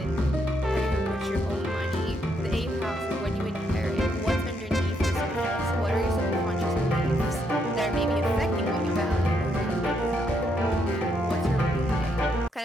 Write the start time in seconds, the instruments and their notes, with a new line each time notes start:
0.04 upright bass D2, upright piano C3 C4 F4, high conga
0.18 upright bass C2, high bongo, low bongo, high conga, high timbale, low timbale, short guiro
0.33 upright piano D#3 D#4 D#5, high bongo, short guiro
0.47 high bongo, high conga, high timbale, long guiro, claves
0.62 upright piano G3 G4 C5, trumpet A4, high conga, high timbale
0.76 upright piano D#3 D#4 D#5, high bongo, high conga, high timbale, short guiro, claves
0.91 upright bass G2, upright piano G3 G4 C5, high conga, short guiro
1.05 trumpet G4, high bongo, high conga, high timbale, long guiro
1.20 upright piano G3 G4 C5, high conga, high timbale, claves
1.35 upright bass F2, high bongo, low bongo, high conga, short guiro
1.49 upright piano C3 C4 F4, high conga, high timbale, short guiro
1.64 upright piano A2 A3 A4, trumpet C5, high bongo, high conga, high timbale, long guiro, claves
1.79 high bongo, high conga, high timbale
1.93 upright piano C3 C4 F4, trumpet A4, high bongo, high conga, high timbale, short guiro
2.08 upright bass F2, high bongo, high conga, short guiro
2.23 upright piano A2 A3 A4, high bongo, high conga, low conga, high timbale, long guiro, claves
2.38 upright piano C3 C4 F4, high conga, low conga
2.52 upright bass E2, high bongo, low bongo, high conga, high timbale, short guiro
2.67 upright piano C3 C4 C5, high bongo, short guiro
2.81 trumpet E5, high bongo, high conga, high timbale, long guiro, claves
2.96 upright piano E3 E4 G4, high conga, high timbale
3.10 upright piano C3 C4 C5, trumpet C5, high bongo, high conga, high timbale, short guiro, claves
3.24 upright bass G2, upright piano E3 E4 G4, high conga, short guiro
3.40 high bongo, high conga, high timbale, long guiro
3.54 upright piano E3 E4 G4, high conga, high timbale, claves
3.69 upright bass F2, high bongo, low bongo, high conga, low timbale, short guiro
3.83 upright piano C3 C4 F4, high conga, high timbale, short guiro
3.98 upright bass F2, upright piano A3 C4 F4, trumpet C5, high bongo, high conga, high timbale, long guiro, claves
4.27 upright bass F2, upright piano A3 C4 F4, trumpet C5, high bongo, high conga, high timbale, long guiro, claves
4.71 upright bass F2, upright piano A3 C4 F4, trumpet C5, high bongo, high conga, high timbale, long guiro, claves
5.00 upright bass F2, upright piano A3 C4 F4, trumpet C5, high bongo, high conga, high timbale, long guiro, claves
5.15 saxophone section D3, trombone section D3 D4, cowbell, high conga, low agogo, long guiro, claves
5.29 trombone section A#2, upright piano A#3 A#4 A#5, high conga, low agogo
5.34 trombone section A#3
5.44 cowbell, high conga, low agogo, short guiro, claves
5.59 upright bass F2, upright piano D3 D4 D5, saxophone section F3, cowbell, high conga, low agogo, short guiro
5.73 trombone section A#2 A#3, cowbell, high conga, long guiro
5.88 trombone section A2 A3, upright piano A#2 A#3 A#4, saxophone section G3, high conga, low agogo, claves
6.03 upright bass F2, cowbell, high conga, low timbale, low agogo, short guiro
6.17 trombone section G2 G3, upright piano C3 C4 C5, saxophone section F3, high conga, short guiro
6.32 upright piano A2 A3 A4, trombone section F3 F4, cowbell, high conga, low agogo, long guiro, claves
6.47 high conga
6.61 upright piano D#3 D#4 D#5, saxophone section D#3, cowbell, high conga, low agogo, short guiro
6.76 upright bass C2, upright piano A2 A3 A4, cowbell, high conga, low agogo, short guiro
6.91 saxophone section F3, cowbell, high conga, low conga, low agogo, long guiro, claves
7.04 upright bass C2, upright piano C3 C4 C5, high conga, low conga
7.20 upright bass A#1, saxophone section D3, cowbell, high conga, low timbale, low agogo, short guiro
7.34 upright piano F3 F4 F5, cowbell, high conga, low agogo, short guiro
7.49 saxophone section D3, trombone section D3 D4, cowbell, high conga, low agogo, long guiro, claves
7.64 trombone section A#2 A#3, upright piano A#3 A#4 A#5, high conga, low agogo
7.78 cowbell, high conga, low agogo, short guiro, claves
7.93 upright bass F2, upright piano D3 D4 D5, saxophone section F3, cowbell, low agogo, short guiro
8.08 trombone section A#2 A#3, cowbell, high conga, long guiro
8.22 trombone section A2 A3, upright piano A#2 A#3 A#4, saxophone section G3, high conga, low agogo, claves
8.37 upright bass F2, cowbell, high conga, low timbale, low agogo, short guiro
8.52 trombone section G2 G3, upright piano C3 C4 C5, saxophone section F3, high conga, short guiro
8.66 upright piano A2 A3 A4, trombone section F3 F4, cowbell, high conga, high timbale, low agogo, long guiro, claves
8.77 high conga, high timbale
8.87 high timbale
8.95 upright piano D#3 D#4 D#5, saxophone section D#3, cowbell, high conga, low timbale, low agogo, short guiro
9.10 upright bass F2, upright piano A2 A3 A4, cowbell, high conga, low agogo, short guiro
9.15 low timbale
9.25 saxophone section F3, cowbell, high conga, low conga, low timbale, low agogo, long guiro, claves
9.40 upright bass C2, upright piano C3 C4 C5, high conga
9.45 low timbale
9.54 upright bass A#1, saxophone section D3, cowbell, high conga, low timbale, low agogo, short guiro
9.64 low timbale
9.69 upright piano F3 F4 F5, cowbell, high conga, low agogo, short guiro
9.73 low timbale
9.84 saxophone section D3, trombone section D3 D4, cowbell, high conga, low agogo, long guiro, claves
9.98 trombone section A#2 A#3, upright piano A#3 A#4 A#5, high conga, low agogo
10.13 cowbell, high conga, low agogo, short guiro, claves
10.27 upright bass F2, upright piano D3 D4 D5, saxophone section F3, cowbell, high conga, low agogo, short guiro
10.42 trombone section A#2 A#3, cowbell, high conga, long guiro
10.57 trombone section A2 A3, upright piano A#2 A#3 A#4, saxophone section G3, high conga, low agogo, claves
10.72 upright bass F2, cowbell, high conga, low timbale, low agogo, short guiro
10.86 trombone section G2 G3, upright piano C3 C4 C5, saxophone section F3, high conga, short guiro
11.01 upright piano A2 A3 A4, trombone section F3 F4, cowbell, high conga, low agogo, long guiro, claves
11.16 high conga
11.30 upright piano D#3 D#4 D#5, saxophone section D#3, cowbell, high conga, low agogo, short guiro
11.45 upright bass C2, upright piano A2 A3 A4, cowbell, high conga, low agogo, short guiro
11.58 saxophone section F3, cowbell, high conga, low conga, low agogo, long guiro, claves
11.74 upright bass C2, upright piano C3 C4 C5, high conga, low conga
11.89 upright bass A#1, saxophone section D3, cowbell, high conga, low timbale, low agogo, short guiro
12.03 upright piano F3 F4 F5, cowbell, low agogo, short guiro
12.18 saxophone section D3, trombone section D3 D4, cowbell, high conga, low agogo, long guiro, claves
12.33 trombone section A#2 A#3, upright piano A#3 A#4 A#5, high conga, low agogo